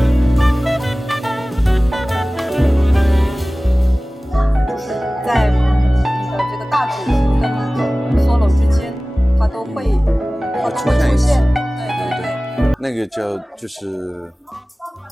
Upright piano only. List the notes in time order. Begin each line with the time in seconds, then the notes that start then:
5.35 F#5
6.05 A5
6.39 B5
6.73 A5
7.08 G#5
7.43 F#5
7.79 E5
10.87 D5
11.56 F#5
11.89 G#5
12.11 F#5
12.24 E5
12.58 D5